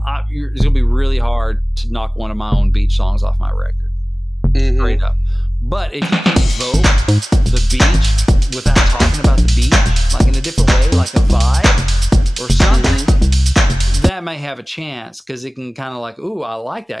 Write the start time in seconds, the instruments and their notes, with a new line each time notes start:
Already playing: fm bass G#1
0.60 fm bass D#1
2.52 fm bass F1
4.44 fm bass F1
6.02 snare
6.12 snare
6.26 snare
6.36 fm bass G#1, kick, closed hi-hat, crash, shaker
6.50 closed hi-hat, shaker
6.60 open hi-hat, ride
6.74 fm bass G#1, closed hi-hat, shaker
6.84 kick, clap, closed hi-hat, shaker
6.98 closed hi-hat, shaker
7.08 fm bass G#2, open hi-hat, ride
7.22 closed hi-hat, shaker
7.32 kick, closed hi-hat, shaker
7.46 fm bass D#1, open hi-hat, shaker
7.57 open hi-hat, ride
7.70 closed hi-hat, shaker
7.80 kick, clap, closed hi-hat, shaker
7.94 fm bass G#1, closed hi-hat, shaker
8.04 open hi-hat, ride
8.18 closed hi-hat, shaker
8.28 fm bass D#1, kick, closed hi-hat, shaker
8.42 closed hi-hat, shaker
8.52 open hi-hat, ride
8.66 fm bass D#1, closed hi-hat, shaker
8.76 kick, clap, closed hi-hat, shaker
8.90 closed hi-hat, shaker
9.00 fm bass D#2, kick, clap, open hi-hat, ride
9.14 closed hi-hat, shaker
9.24 kick, closed hi-hat, shaker
9.38 fm bass A#1, closed hi-hat, shaker
9.48 open hi-hat, ride
9.62 open hi-hat, shaker
9.72 kick, clap, closed hi-hat, shaker
9.86 fm bass D#1, closed hi-hat, shaker
9.96 open hi-hat, ride
10.10 closed hi-hat, shaker
10.20 fm bass F1, kick, closed hi-hat, shaker
10.34 closed hi-hat, shaker
10.44 open hi-hat, ride
10.58 fm bass F1, closed hi-hat, shaker
10.68 kick, clap, closed hi-hat, shaker
10.82 closed hi-hat, shaker
10.92 fm bass F2, open hi-hat, ride
11.06 closed hi-hat, shaker
11.16 kick, closed hi-hat, shaker
11.30 fm bass C2, open hi-hat, shaker
11.40 open hi-hat, ride
11.54 closed hi-hat, shaker
11.64 kick, clap, closed hi-hat, shaker
11.78 fm bass F1, closed hi-hat, shaker
11.88 open hi-hat, ride
12.02 closed hi-hat, shaker
12.12 fm bass F1, kick, closed hi-hat, shaker
12.26 closed hi-hat, shaker
12.36 open hi-hat, ride
12.50 fm bass F1, closed hi-hat, shaker
12.60 kick, clap, closed hi-hat, shaker
12.74 closed hi-hat, shaker
12.84 fm bass F2, kick, clap, open hi-hat, ride
12.98 closed hi-hat, shaker
13.08 kick, closed hi-hat, shaker
13.22 fm bass C2, closed hi-hat, shaker
13.32 open hi-hat, ride
13.46 open hi-hat, shaker
13.56 kick, clap, closed hi-hat, shaker
13.70 fm bass F1, closed hi-hat, shaker
13.80 open hi-hat, ride
13.94 closed hi-hat, shaker
14.04 fm bass G#1, kick, closed hi-hat, shaker